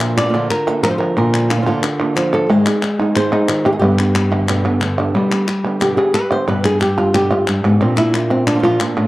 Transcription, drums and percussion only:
0.01 clap medium
0.18 clap medium
0.34 clap soft
0.51 clap medium
0.67 clap soft
0.84 clap medium
1.01 clap soft
1.34 clap medium
1.50 clap medium
1.67 clap soft
1.83 clap medium
2.00 clap soft
2.17 clap medium
2.33 clap medium
2.66 clap medium
2.83 clap medium
3.00 clap soft
3.16 clap loud
3.49 clap medium
3.99 clap medium
4.15 clap medium
4.32 clap soft
4.49 clap medium
4.65 clap soft
4.81 clap medium
4.99 clap soft
5.31 clap medium
5.48 clap medium
5.65 clap soft
5.82 clap medium
5.98 clap soft
6.14 clap medium
6.31 clap medium
6.64 clap medium
6.81 clap medium
6.98 clap soft
7.14 clap medium
7.31 clap medium
7.48 clap medium
7.64 clap medium
7.97 clap medium
8.14 clap medium
8.30 clap soft
8.47 clap medium
8.64 clap soft
8.80 clap loud

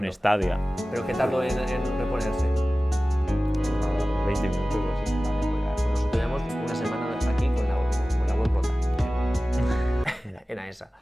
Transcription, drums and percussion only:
0.42 shaker soft
0.78 shaker medium
0.96 shaker soft
1.14 shaker soft
1.49 shaker medium
1.67 shaker soft
1.85 shaker soft
2.21 shaker medium
2.39 shaker soft
2.56 shaker soft
2.92 shaker medium
3.10 shaker soft
3.28 shaker soft
3.64 shaker medium
3.82 shaker soft
4.00 shaker soft
4.35 shaker medium
4.53 shaker soft
4.71 shaker soft
5.06 shaker medium
5.24 shaker soft
5.42 shaker soft
5.78 shaker medium
5.96 shaker soft
6.13 kick loud
6.13 shaker soft
6.50 shaker medium
6.68 shaker soft
6.86 shaker soft
7.21 shaker medium
7.38 kick loud
7.38 shaker soft
7.57 shaker soft
7.92 shaker medium
8.10 shaker soft
8.28 shaker soft
8.45 kick medium
8.64 shaker medium
8.82 shaker soft
8.99 kick loud
8.99 shaker soft
9.34 kick medium
9.34 shaker medium
9.53 shaker soft
9.71 shaker soft

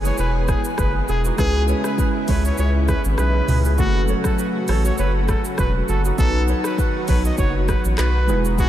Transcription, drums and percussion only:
0.05 shaker medium
0.18 shaker medium
0.48 kick medium
0.48 cross-stick loud
0.48 shaker medium
0.65 shaker medium
0.78 kick medium
0.78 cross-stick loud
0.78 shaker medium
1.08 shaker medium
1.25 shaker medium
1.38 kick loud
1.38 cross-stick medium
1.38 shaker medium
1.68 shaker soft
1.84 cross-stick medium
1.84 shaker medium
1.98 kick loud
1.98 shaker medium
2.28 kick loud
2.28 open hi-hat medium
2.28 shaker medium
2.45 shaker medium
2.58 shaker medium
2.88 kick medium
2.88 cross-stick medium
2.88 shaker medium
3.05 shaker medium
3.18 cross-stick loud
3.18 shaker medium
3.48 mid tom medium
3.48 open hi-hat medium
3.48 shaker medium
3.65 shaker medium
3.78 kick loud
3.78 shaker medium
4.08 shaker soft
4.24 kick medium
4.24 cross-stick medium
4.24 shaker medium
4.39 shaker medium
4.68 cross-stick medium
4.68 open hi-hat medium
4.68 shaker medium
4.85 shaker medium
4.98 shaker medium
5.28 kick medium
5.28 cross-stick loud
5.28 shaker medium
5.45 shaker medium
5.58 kick medium
5.58 cross-stick loud
5.58 shaker medium
5.88 shaker medium
6.05 shaker medium
6.18 kick loud
6.18 shaker medium
6.48 shaker soft
6.64 cross-stick medium
6.64 shaker medium
6.78 kick loud
6.78 shaker medium
7.08 kick loud
7.08 open hi-hat medium
7.08 shaker medium
7.25 shaker medium
7.38 kick loud
7.38 shaker medium
7.68 kick medium
7.68 cross-stick loud
7.68 shaker medium
7.85 shaker medium
7.98 cross-stick medium
7.98 clap loud
7.98 shaker medium
8.29 shaker medium
8.45 shaker medium
8.58 kick loud
8.58 shaker medium

